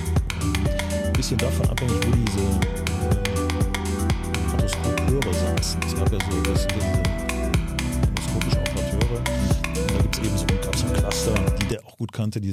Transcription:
Already playing: E3 B3 F#4 G4
0.05 E2, cabasa
0.16 kick, cabasa
0.30 E3, finger snap, cabasa
0.41 D2 D4, mid tom, open hi-hat, cabasa
0.55 G3, finger snap, cabasa
0.65 G3 D5, kick, mid tom, cabasa
0.79 E2, finger snap, cabasa
0.90 A3 D5, open hi-hat, cabasa
1.04 E2 E4, cabasa
1.15 E3, finger snap, kick, cabasa
1.28 E2, cabasa
1.39 D5, finger snap, open hi-hat, cabasa
1.53 cabasa
1.64 E2, kick, cabasa
1.78 E3, finger snap, cabasa
1.88 D4 B4, open hi-hat, cabasa
2.02 E2 G3, finger snap, cabasa
2.13 G3, kick, cabasa
2.27 finger snap, cabasa
2.38 D2 A3, open hi-hat, cabasa
2.51 E4, cabasa
2.62 E3 B4, finger snap, kick, cabasa
2.76 E2, cabasa
2.87 finger snap, mid tom, open hi-hat, cabasa
3.00 E2 B4, mid tom, cabasa
3.11 kick, cabasa
3.25 E2 E3, finger snap, cabasa
3.36 D4, open hi-hat, cabasa
3.50 G3, finger snap, cabasa
3.61 E2 G3, kick, cabasa
3.75 finger snap, cabasa
3.85 A3, open hi-hat, cabasa
3.99 E2 E4, cabasa
4.10 E3, finger snap, kick, cabasa
4.24 cabasa
4.34 D2, finger snap, mid tom, open hi-hat, cabasa
4.48 cabasa
4.59 D5, kick, mid tom, cabasa
4.73 E2 E3, finger snap, cabasa
4.83 D4 D5, open hi-hat, cabasa
4.97 E2 G3, finger snap, cabasa
5.08 G3, kick, cabasa
5.22 E2, finger snap, cabasa
5.32 A3 D5, open hi-hat, cabasa
5.46 E4, cabasa
5.57 E2 E3, finger snap, kick, cabasa
5.71 cabasa
5.82 finger snap, open hi-hat, cabasa
5.96 E2, cabasa
6.06 kick, cabasa
6.20 E3, finger snap, cabasa
6.31 D2 D4, open hi-hat, cabasa
6.45 G3 B4, finger snap, cabasa
6.56 G3 D5, kick, cabasa
6.69 E2, finger snap, cabasa
6.80 B3 E5, mid tom, open hi-hat, cabasa
6.94 E2 B3, kick, mid tom, cabasa
7.05 E4, finger snap, kick, cabasa
7.18 B1 B2, cabasa
7.29 finger snap, open hi-hat, cabasa
7.43 E3, cabasa
7.54 C2 C3 D4 E4, finger snap, kick, cabasa
7.68 C3, cabasa
7.79 B3, finger snap, open hi-hat, cabasa
7.92 C2 C3, cabasa
8.03 E3, kick, cabasa
8.17 finger snap, cabasa
8.28 G1 F#3, mid tom, open hi-hat, cabasa
8.41 C4, finger snap, cabasa
8.52 D5, kick, mid tom, cabasa
8.66 C2, finger snap, cabasa
8.77 D5, open hi-hat, cabasa
8.91 C2, cabasa
9.01 finger snap, kick, cabasa
9.15 C2 C3, cabasa
9.26 B3 D5, finger snap, open hi-hat, cabasa
9.40 C3, cabasa
9.51 C2 E3, kick, cabasa
9.64 finger snap, cabasa
9.75 F#3 B4, open hi-hat, cabasa
9.89 C2 C4, finger snap, cabasa
10.00 C3, kick, cabasa
10.13 finger snap, cabasa
10.24 G1, open hi-hat, cabasa
10.38 cabasa
10.49 B4, finger snap, kick, cabasa
10.62 C2 C3, cabasa
10.73 B3, finger snap, mid tom, open hi-hat, cabasa
10.87 C2 C3 B4, mid tom, cabasa
10.98 E3, kick, cabasa
11.11 C2, finger snap, cabasa
11.22 F#3, open hi-hat, cabasa
11.36 C4, finger snap, cabasa
11.47 C2 C3, kick, cabasa
11.61 finger snap, cabasa

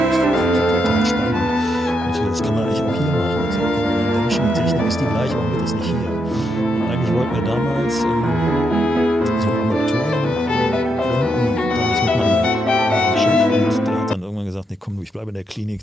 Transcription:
Already playing: C2 C4 E4 C5 E5
0.10 C5
0.23 D4 G4
0.33 F2 C4 A4 F5
0.47 C4
0.59 A4
0.71 B3 C5
0.84 D2 A3 B4
0.97 B3
1.10 B4
1.21 C4 F4
1.35 E2 B3 A5
1.49 B3
1.62 A4
1.74 B4
1.87 E2 G#5
2.02 B3
2.15 G#4
2.27 B4
2.38 A2 D3 A4 E5
2.63 C3 C4 E4 A4
2.87 F2 F3 F5
3.12 E3 C4 F4 A4
3.36 D2 F3 A#4
3.48 G3
3.60 A3 D4 F4 A#4
3.84 A#3 D4 F4 A#4
4.08 D4 F4 A#4
4.31 E2 G#3 B4 E5
4.54 E3 B3 E4 B4
4.79 F2 A3 A4 D5
5.03 D3 A3 D4 D5
5.30 E2 E3 C5
5.55 A3 E4 C5
5.81 E2 F3 G#4 B4
5.94 G#3
6.06 F3 G#3 E4 B4
6.19 E3
6.31 A2 D3 E4 A4
6.55 C3 A3 E4 C5
6.80 F2 F3 F4
7.04 E3 A3 F4 C5
7.28 D2 F3 A#4
7.42 G3
7.52 A3 A#3 F4 A#4
7.75 A#3 F4 A#4
7.99 A#3 F4 A#4
8.23 E2 E3 E4 G#4
8.47 D3 B3 E4 G#4
8.70 G#3 B3 E4 G#4
8.95 B3 E4 G#4
9.20 A2 A3 E4 C5
9.46 C4 E4 A4
9.73 C4 D4 E4 A4 D5
9.98 C4 E4 A4
10.11 C4 C5
10.24 E2 G3 B3 B4
10.36 B3
10.48 A3 G4 A4
10.60 B4
10.73 B3 B4 E5
10.85 G5
10.98 C4 C5 E5
11.09 B4
11.21 D#2 F#3 B3 B4
11.34 B3
11.47 F#4
11.58 F#3 F#4 B4
11.71 E2 G3 F#4 F#5
11.84 B3
11.96 G4
12.07 E4 B4 E5
12.19 A2 C4 E4 E5
12.31 C4
12.43 F#4 A4 F#5
12.54 C5
12.66 G4 E5 G5
12.79 A5
12.91 F#4 E5 F#5
13.04 C5
13.15 G#2 B3 E4 E5
13.28 B3
13.40 B4
13.51 B3 E4 B4
13.64 A2 C4
13.75 C4
13.87 A4
13.98 C5
14.10 F2

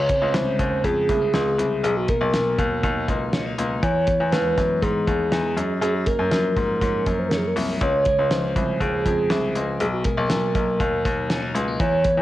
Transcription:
Already playing: C#3 C#5
0.09 C4, kick, closed hi-hat
0.22 C#2
0.34 C2 G#3 C5, snare, closed hi-hat
0.59 D#2 C4, kick, closed hi-hat
0.84 F2 F4 G#4, kick, closed hi-hat
1.09 C2 A#3, kick, closed hi-hat
1.22 C4
1.34 C#2 F4, snare, closed hi-hat
1.59 C2 C4, closed hi-hat
1.84 B1 B2 G#4, closed hi-hat
1.97 F#4
2.08 A#3 A#4, kick, closed hi-hat
2.21 B1
2.33 B1 F#3, snare, closed hi-hat
2.58 D#2 A#3, kick, closed hi-hat
2.83 D#2 D#4, kick, closed hi-hat
3.08 C#2 A#3, kick, closed hi-hat
3.33 C#4, snare, closed hi-hat
3.46 D#4
3.58 C#2 A#3, closed hi-hat
3.82 E2 E3 C#5, kick, closed hi-hat
4.07 B3, kick, closed hi-hat
4.20 E2
4.32 D#2 G#3 B4, snare, closed hi-hat
4.57 F#2 B3, kick, snare, closed hi-hat
4.82 G#2 D#4 G#4, kick, closed hi-hat
5.07 D#2 B3, kick, closed hi-hat
5.32 E2 D#4, snare, closed hi-hat
5.57 F#2, closed hi-hat
5.81 F#2 G#4, closed hi-hat
5.95 F#4
6.06 A#3 A#4, kick, closed hi-hat
6.19 F#2
6.31 F#2 F3, snare, closed hi-hat
6.57 G#2 A#3, kick, closed hi-hat
6.82 G#2 C#4, kick, closed hi-hat
7.06 F#2 A#3, kick, closed hi-hat
7.19 C5
7.29 C#4 A#4, snare, closed hi-hat
7.37 G#4
7.47 A#4
7.56 C2 A#3, open hi-hat
7.81 C#2 C#3 C#5, kick, closed hi-hat
8.05 G#3, kick, closed hi-hat
8.19 C#2
8.31 F3 C5, snare, closed hi-hat
8.56 C2 G#3, kick, closed hi-hat
8.80 D#2 C4 G#4, kick, closed hi-hat
9.06 F2 G#3, kick, closed hi-hat
9.30 C2 C4, snare, closed hi-hat
9.56 C#2 G#3, closed hi-hat
9.80 B1 B2 G#4, closed hi-hat
9.93 F#4
10.04 G#3 A#4, kick, closed hi-hat
10.18 B1 A#3
10.30 B1 F#3, snare, closed hi-hat
10.55 B1 A#3, kick, closed hi-hat
10.80 D#2 D#4, kick, closed hi-hat
11.05 D#2 A#3, kick, closed hi-hat
11.30 C#4, snare, closed hi-hat
11.42 D#4
11.55 C#2 G#3, closed hi-hat
11.68 A#3
11.80 E2 E3 C#5, kick, closed hi-hat
12.05 B3, kick, closed hi-hat
12.18 E2

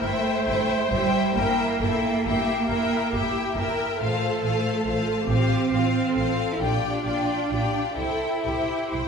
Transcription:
0.01 G1 A3 E4 C5 E5 G5
0.46 G1 E4 E5 G5
0.91 G1 G3 E4 E5 G5
1.36 G1 A#3 E4 A#4 E5 G5
1.80 G1 E4 A4 E5 G5
2.25 G1 E4 G4 E5 G5
2.69 G1 E4 A#4 E5 G5
3.12 G1 E4 G4 E5 G5
3.56 G1 E4 A#4 E5 G5
3.99 A1 A3 F4 A4 C5 F5
4.43 A1 F4 C5 F5
4.85 A1 F4 C5 F5
5.27 A1 C4 F4 G4 C5 F5
5.71 A1 F4 C5 F5
6.15 A1 F4 A4 C5 F5
6.54 E4
6.60 A#1 D4 F4 G4 D5 G5
7.05 A#1 F4 D5 G5
7.50 A#1 F4 G4 D5 G5
7.96 C2 E4 A4 C5 G5
8.43 C2 E4 G4 C5 G5
8.91 C2 E4 C5 G5

